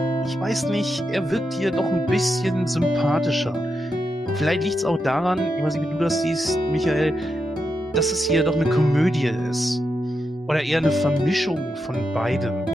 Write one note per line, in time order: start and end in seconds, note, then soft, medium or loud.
0.00 2.03 C3 medium
0.00 0.24 E4 medium
0.25 0.61 E4 medium
0.62 0.98 D4 medium
0.98 1.71 E4 medium
1.35 2.08 C4 medium
1.73 2.08 E4 medium
2.07 4.22 B2 medium
2.07 2.44 F#4 medium
2.45 2.81 E4 medium
2.82 3.44 D4 medium
3.46 3.53 D4 medium
3.54 3.90 E4 medium
3.92 4.27 F#4 medium
4.26 6.40 G2 medium
4.26 5.37 G4 medium
5.00 5.74 D4 soft
5.37 5.73 E4 medium
5.74 6.09 D4 medium
6.10 6.46 E4 medium
6.45 8.64 D2 medium
6.45 7.19 F#4 loud
6.84 7.92 E4 medium
7.22 7.56 D4 medium
7.56 7.92 F#4 medium
7.94 8.29 A4 medium
8.29 8.65 D4 medium
8.65 10.79 B2 medium
8.65 10.83 F#4 medium
9.39 12.73 B3 soft
10.83 11.92 G2 medium
10.83 11.19 D4 medium
11.19 11.56 F#4 medium
11.56 11.93 E4 medium
11.93 12.29 G2 medium
11.93 12.66 D4 medium
12.31 12.66 F#2 medium
12.66 12.73 E2 medium
12.66 12.73 E4 medium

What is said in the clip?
ich weiß nicht, er wirkt hier doch ein bisschen sympathischer. Vielleicht liegt es auch daran, ich weiß nicht, wie du das siehst, Michael, dass es hier doch eine Komödie ist. Oder eher eine Vermischung von beidem.